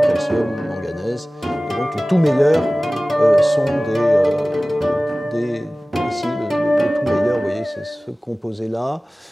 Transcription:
0.00 1.43 D3 medium
0.00 0.09 C#4 medium
0.00 0.17 D5 medium
0.00 frame drum medium
0.10 0.16 A#3 medium
0.15 1.11 C#4 medium
0.15 1.15 C#5 medium
0.30 frame drum medium
0.58 frame drum medium
1.43 6.00 D3 medium
1.43 1.69 F4 medium
1.43 1.94 F5 medium
1.43 frame drum medium
1.70 1.97 G4 medium
1.94 2.28 E4 medium
1.94 2.01 F5 medium
1.99 2.31 E5 medium
2.26 2.56 D4 medium
2.26 2.58 D5 medium
2.26 frame drum medium
2.54 2.83 E4 medium
2.54 2.85 E5 medium
2.54 frame drum medium
2.83 2.91 F4 medium
2.83 2.98 F5 medium
2.83 frame drum medium
2.92 2.96 G4 medium
2.96 3.09 F4 medium
2.96 3.15 F5 medium
3.10 3.38 D4 medium
3.10 3.71 D5 medium
3.38 3.65 C#4 medium
3.67 3.94 C#4 medium
3.67 3.99 C#5 medium
3.67 frame drum medium
3.95 4.25 D4 medium
3.95 4.26 D5 medium
4.24 4.30 A3 medium
4.24 4.81 A4 medium
4.31 4.37 A3 medium
4.38 4.44 A3 medium
4.45 4.53 A3 medium
4.52 4.61 A3 medium
4.52 frame drum medium
4.62 4.68 A3 medium
4.69 4.77 A3 medium
4.81 5.62 D4 medium
4.81 5.62 D5 medium
4.81 frame drum medium
5.09 frame drum medium
5.93 6.23 F4 loud
5.93 6.24 F5 medium
5.93 frame drum medium
6.23 6.50 E4 medium
6.23 6.52 E5 medium
6.50 6.79 D4 medium
6.50 7.06 D5 medium
6.78 7.07 C#4 medium
6.78 frame drum medium
7.06 7.87 D4 medium
7.06 7.56 D5 medium
7.06 frame drum loud
7.35 frame drum medium
7.55 7.67 E5 medium
7.65 7.76 D5 medium
7.74 7.84 C#5 medium
7.83 7.92 D5 medium

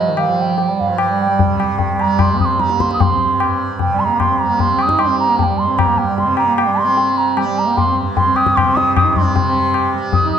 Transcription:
0.00 0.80 G2 medium
0.00 1.42 C3 medium
0.00 0.10 F3 medium
0.00 0.17 G3 medium
0.00 0.20 D#5 medium
0.09 0.30 D#3 medium
0.17 1.98 G3 medium
0.17 0.42 F5 medium
0.17 tabla na medium
0.28 0.71 F3 medium
0.41 0.59 G5 medium
0.58 0.81 G5 medium
0.58 tabla tin medium
0.69 0.90 G3 medium
0.80 3.18 G2 medium
0.80 0.99 F5 medium
0.89 1.08 F3 soft
0.98 1.18 G5 medium
0.98 tabla na medium
1.09 1.28 G3 medium
1.21 1.57 G5 medium
1.29 1.66 G3 medium
1.39 3.78 C3 medium
1.39 tabla tin medium
1.39 tabla ge medium
1.60 tabla na medium
1.79 2.02 G5 medium
1.79 tabla tin medium
1.79 tabla ge medium
1.90 2.32 G3 medium
1.98 2.59 G3 soft
1.98 2.22 A#5 medium
1.98 tabla na medium
2.19 2.40 C6 medium
2.19 tabla na medium
2.19 tabla ge medium
2.31 2.50 C4 medium
2.40 2.46 D#6 medium
2.40 tabla ge medium
2.45 2.61 C6 medium
2.51 2.72 C4 medium
2.59 4.40 G3 medium
2.59 2.82 A#5 medium
2.59 tabla te medium
2.70 3.11 A#3 medium
2.70 tabla te medium
2.80 2.93 C6 medium
2.80 tabla ke medium
2.91 3.03 D#6 medium
2.91 tabla te medium
3.00 3.60 C6 medium
3.00 tabla tin loud
3.00 tabla ge medium
3.10 3.70 C4 medium
3.19 5.60 G2 medium
3.40 tabla na medium
3.78 6.17 C3 medium
3.78 4.01 G5 medium
3.78 tabla tin medium
3.78 tabla ge medium
3.90 4.11 G3 medium
4.00 4.05 C6 medium
4.04 4.21 A#5 medium
4.09 4.31 A#3 medium
4.19 4.40 C6 medium
4.19 tabla na medium
4.19 tabla ge medium
4.29 4.51 C4 medium
4.39 4.98 G3 soft
4.39 4.62 A#5 medium
4.50 4.69 A#3 medium
4.59 4.83 C6 medium
4.59 tabla tin medium
4.59 tabla ge medium
4.70 4.92 C4 medium
4.79 5.01 D#6 medium
4.79 tabla na medium
4.89 5.11 D#4 medium
4.89 tabla ke medium
4.98 6.79 G3 medium
4.98 5.19 C6 medium
4.98 tabla na medium
5.09 5.31 C4 medium
5.20 5.38 A#5 medium
5.29 5.47 A#3 medium
5.39 5.44 A#5 medium
5.39 tabla tin medium
5.39 tabla ge medium
5.43 5.60 G5 medium
5.47 5.69 G3 medium
5.58 7.97 G2 medium
5.58 5.80 C6 medium
5.67 5.89 C4 medium
5.78 6.00 A#5 medium
5.78 tabla na medium
5.78 tabla ge medium
5.87 6.06 A#3 medium
5.98 6.18 G5 medium
6.06 6.28 G3 medium
6.18 8.57 C3 medium
6.18 6.37 C6 medium
6.18 tabla tin medium
6.27 6.46 C4 medium
6.37 6.56 A#5 medium
6.37 tabla na medium
6.46 6.68 A#3 medium
6.58 6.80 G5 medium
6.58 tabla na medium
6.67 6.87 G3 medium
6.79 7.37 G3 medium
6.79 7.19 C6 loud
6.85 7.48 C4 medium
6.97 tabla tin medium
7.17 7.40 A#5 medium
7.37 9.13 G3 medium
7.37 7.60 G5 medium
7.37 tabla na medium
7.46 7.68 G3 medium
7.59 7.79 A#5 medium
7.66 7.88 A#3 medium
7.77 7.97 C6 medium
7.77 tabla tin medium
7.77 tabla ge medium
7.86 8.06 C4 medium
7.97 10.39 G2 medium
8.17 8.37 C6 medium
8.17 tabla tin medium
8.17 tabla ge medium
8.25 8.62 C4 medium
8.36 8.58 D#6 loud
8.36 tabla na medium
8.46 tabla ke medium
8.56 9.35 C3 medium
8.56 8.77 C6 loud
8.56 tabla na medium
8.56 tabla ge medium
8.65 9.06 C4 medium
8.75 8.95 D#6 loud
8.75 tabla te medium
8.96 9.19 D#6 loud
8.96 tabla na medium
8.96 tabla ge medium
9.05 9.26 D#4 medium
9.13 9.94 G3 medium
9.13 9.35 C6 medium
9.13 tabla ge medium
9.24 9.43 C4 medium
9.35 10.39 C3 medium
9.35 9.90 C6 medium
9.35 tabla tin loud
9.35 tabla ge medium
9.44 9.99 C4 medium
9.74 tabla na medium
9.94 10.39 G3 medium
10.13 10.31 D#6 medium
10.13 tabla tin medium
10.13 tabla ge medium
10.22 10.39 D#4 medium
10.33 10.39 D#6 medium

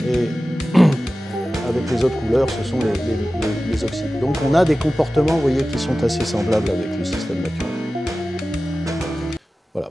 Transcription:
0.00 0.91 D#3 medium
0.00 0.91 F3 medium
0.00 0.91 B3 medium
0.13 0.44 A#2 medium
0.13 kick soft
0.13 ride medium
0.46 0.53 A#2 soft
0.60 1.06 B2 medium
0.60 kick soft
0.60 hi-hat pedal medium
0.60 ride medium
0.92 ride soft
1.06 1.53 G2 medium
1.06 kick soft
1.06 ride medium
1.33 1.44 G4 medium
1.45 1.54 E4 medium
1.54 2.00 F2 medium
1.54 1.83 A#3 medium
1.54 1.84 F4 medium
1.54 1.84 A4 medium
1.54 kick soft
1.54 snare medium
1.54 hi-hat pedal medium
1.54 ride medium
1.58 1.72 F4 medium
1.70 1.86 A#3 medium
1.78 1.90 D4 medium
1.86 snare soft
1.93 2.01 F4 medium
2.00 2.46 D2 medium
2.00 2.19 G4 medium
2.00 kick soft
2.00 ride medium
2.16 2.32 F4 medium
2.27 2.37 E4 medium
2.41 2.48 G4 medium
2.48 2.78 G1 medium
2.48 kick soft
2.48 snare medium
2.48 hi-hat pedal medium
2.48 ride medium
2.52 2.66 F4 medium
2.65 2.80 A#3 medium
2.74 2.84 D4 medium
2.80 2.88 G1 soft
2.80 2.93 D#3 medium
2.80 2.94 A3 medium
2.80 2.94 C#4 medium
2.80 ride soft
2.88 2.95 F4 medium
2.94 3.40 F1 medium
2.94 kick soft
2.94 ride medium
2.99 3.12 D#4 medium
3.10 3.26 F#4 medium
3.20 3.30 G#4 medium
3.34 3.41 F4 medium
3.40 3.86 A1 medium
3.40 kick soft
3.40 snare medium
3.40 hi-hat pedal medium
3.40 ride medium
3.45 3.59 D#4 medium
3.57 3.73 C#4 medium
3.67 3.77 A3 medium
3.73 kick medium
3.73 ride soft
3.80 3.88 C#4 medium
3.87 4.33 G#1 medium
3.87 kick soft
3.87 ride medium
3.93 4.06 D#4 medium
4.03 4.19 C#4 medium
4.14 4.24 F4 medium
4.27 4.35 G#4 medium
4.34 4.79 B1 medium
4.34 kick soft
4.34 snare medium
4.34 hi-hat pedal soft
4.34 ride medium
4.40 4.53 A4 medium
4.50 4.60 C#5 medium
4.66 ride soft
4.80 5.26 A#1 medium
4.80 kick soft
4.80 ride medium
5.16 5.58 F4 medium
5.27 5.73 D2 medium
5.27 kick soft
5.27 snare medium
5.27 hi-hat pedal medium
5.27 ride medium
5.59 6.04 D4 medium
5.59 ride soft
5.73 6.19 E2 medium
5.73 6.03 E3 medium
5.73 6.04 A3 medium
5.73 6.04 D4 medium
5.73 kick soft
5.73 ride medium
6.09 6.65 F4 loud
6.20 6.66 F2 medium
6.20 kick soft
6.20 snare medium
6.20 hi-hat pedal medium
6.20 ride medium
6.36 snare soft
6.51 snare soft
6.51 ride soft
6.66 7.12 F#2 medium
6.66 kick soft
6.66 ride medium
6.71 7.00 D#4 medium
7.01 7.43 C#4 medium
7.12 7.28 A2 medium
7.12 kick soft
7.12 snare medium
7.12 hi-hat pedal medium
7.12 ride medium
7.28 7.45 F#2 medium
7.44 7.59 E2 medium
7.44 ride soft
7.59 8.05 B2 medium
7.59 7.89 G3 medium
7.59 7.89 A3 medium
7.59 7.89 D#4 medium
7.59 kick soft
7.59 ride medium
7.95 8.37 F4 loud
8.06 8.52 F#2 medium
8.06 kick soft
8.06 snare medium
8.06 hi-hat pedal soft
8.06 ride medium
8.39 8.84 D4 medium
8.39 ride soft
8.53 8.98 E2 medium
8.53 kick soft
8.53 ride medium
8.86 9.37 E4 medium
8.86 snare medium
8.99 9.37 D2 medium
8.99 9.29 E3 medium
8.99 9.29 B3 medium
8.99 9.29 D4 medium
8.99 9.29 G4 medium
8.99 kick soft
8.99 snare medium
8.99 hi-hat pedal medium
8.99 ride medium
9.32 ride soft

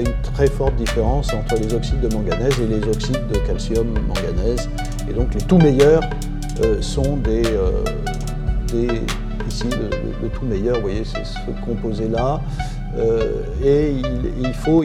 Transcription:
0.00 6.59 B2 medium
0.00 3.30 D3 medium
0.05 0.38 D1 loud
0.05 3.31 C#3 medium
0.05 9.88 F#3 medium
0.05 3.31 A3 medium
0.05 0.44 C#5 loud
0.05 kick loud
0.05 closed hi-hat medium
0.36 0.46 D2 loud
0.47 0.66 D1 loud
0.47 closed hi-hat medium
0.67 0.89 D1 loud
0.67 kick medium
0.67 cross-stick medium
0.88 1.07 A1 loud
0.88 1.27 D5 medium
0.88 clap loud
0.88 closed hi-hat medium
1.08 1.87 D1 loud
1.08 kick loud
1.29 1.48 E5 medium
1.29 closed hi-hat medium
1.49 1.69 F#5 medium
1.49 closed hi-hat medium
1.56 closed hi-hat medium
1.63 closed hi-hat soft
1.70 closed hi-hat medium
1.90 3.30 D1 loud
1.90 kick medium
2.11 closed hi-hat medium
2.32 2.51 E5 medium
2.32 cross-stick medium
2.52 clap loud
2.52 closed hi-hat medium
2.83 cross-stick medium
2.93 closed hi-hat medium
3.04 cross-stick medium
3.14 3.33 D5 medium
3.14 closed hi-hat medium
3.34 3.74 D1 loud
3.34 9.88 D3 medium
3.34 6.60 G3 medium
3.34 6.60 D4 medium
3.34 3.73 B4 loud
3.34 kick loud
3.34 closed hi-hat medium
3.75 3.95 D1 loud
3.75 closed hi-hat medium
3.96 4.35 D1 loud
3.96 kick medium
3.96 cross-stick medium
4.16 4.55 D5 medium
4.16 clap loud
4.16 closed hi-hat medium
4.37 5.16 D1 loud
4.37 kick loud
4.58 4.77 E5 medium
4.58 closed hi-hat medium
4.78 4.98 F#5 medium
4.78 closed hi-hat medium
4.85 closed hi-hat medium
4.92 closed hi-hat soft
4.99 closed hi-hat medium
5.19 6.59 D1 loud
5.19 kick medium
5.40 closed hi-hat medium
5.60 5.99 G5 medium
5.60 cross-stick medium
5.81 clap loud
5.81 closed hi-hat medium
6.02 6.21 F#5 medium
6.11 cross-stick medium
6.22 closed hi-hat medium
6.43 closed hi-hat medium
6.49 closed hi-hat medium
6.56 closed hi-hat soft
6.63 6.95 D1 loud
6.63 9.89 B2 medium
6.63 9.89 A3 medium
6.63 9.89 F#4 medium
6.63 7.02 C5 medium
6.63 kick loud
6.63 closed hi-hat medium
6.94 7.04 D2 medium
7.04 7.24 D1 loud
7.04 closed hi-hat medium
7.24 7.47 D1 loud
7.24 kick medium
7.24 cross-stick medium
7.45 7.65 A1 loud
7.45 7.84 D5 medium
7.45 clap loud
7.45 closed hi-hat medium
7.66 8.45 D1 loud
7.66 kick loud
7.86 8.06 E5 loud
7.86 closed hi-hat medium
8.06 8.26 F#5 medium
8.06 closed hi-hat medium
8.14 closed hi-hat medium
8.21 closed hi-hat soft
8.27 closed hi-hat medium
8.48 9.88 D1 loud
8.48 kick medium
8.68 closed hi-hat medium
8.89 9.09 E5 medium
8.89 cross-stick medium
9.10 clap loud
9.10 closed hi-hat medium
9.40 cross-stick medium
9.51 closed hi-hat medium
9.61 cross-stick medium
9.71 9.91 D5 medium
9.71 closed hi-hat medium
9.92 10.31 D1 loud
9.92 13.17 B2 medium
9.92 13.17 C3 medium
9.92 14.79 D3 medium
9.92 13.17 E3 medium
9.92 13.17 G3 medium
9.92 10.30 C5 loud
10.33 10.53 D1 loud
10.53 10.93 D1 loud
10.74 11.13 D5 medium
10.95 12.14 D1 loud
11.15 11.34 E5 medium
11.36 11.55 F#5 medium
12.18 12.57 D1 loud
12.18 12.56 G5 medium
12.59 13.18 D1 loud
12.59 12.79 F#5 medium
13.21 13.53 D1 loud
13.21 14.79 B2 medium
13.21 14.79 C#3 medium
13.21 14.79 F#3 medium
13.21 14.79 A3 medium
13.21 13.59 C#5 medium
13.51 13.61 D2 loud
13.62 13.81 D1 loud
13.82 14.04 D1 loud
14.03 14.22 A1 loud
14.03 14.42 D5 medium
14.23 14.79 D1 loud
14.44 14.64 E5 medium
14.65 14.79 F#5 medium

